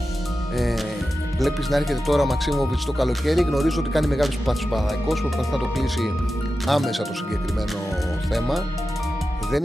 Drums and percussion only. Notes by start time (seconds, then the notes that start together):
0.15 closed hi-hat
0.26 closed hi-hat
0.58 kick, closed hi-hat
0.79 clap, closed hi-hat
1.01 kick
1.11 closed hi-hat
1.33 kick
1.44 closed hi-hat
1.65 closed hi-hat
1.87 closed hi-hat
1.98 closed hi-hat
2.05 closed hi-hat
2.12 closed hi-hat
2.30 kick, closed hi-hat
2.52 closed hi-hat
2.74 kick
2.84 closed hi-hat
3.17 clap, open hi-hat
3.38 kick, closed hi-hat
3.60 closed hi-hat
3.71 closed hi-hat
4.03 kick, closed hi-hat
4.25 clap, closed hi-hat
4.46 kick
4.56 closed hi-hat
4.78 kick
4.89 closed hi-hat
5.11 closed hi-hat
5.32 cross-stick, closed hi-hat
5.43 closed hi-hat
5.65 cross-stick
5.76 kick, closed hi-hat
5.97 closed hi-hat
6.19 kick
6.29 closed hi-hat
6.62 clap, closed hi-hat
6.67 closed hi-hat
6.73 closed hi-hat
6.78 closed hi-hat
6.83 closed hi-hat
7.05 closed hi-hat
7.16 closed hi-hat
7.48 kick, closed hi-hat
7.70 clap, closed hi-hat
7.92 kick
8.02 closed hi-hat
8.24 kick
8.35 closed hi-hat
8.56 closed hi-hat
8.78 closed hi-hat
8.89 closed hi-hat
8.96 closed hi-hat
9.03 closed hi-hat
9.21 kick, closed hi-hat
9.43 closed hi-hat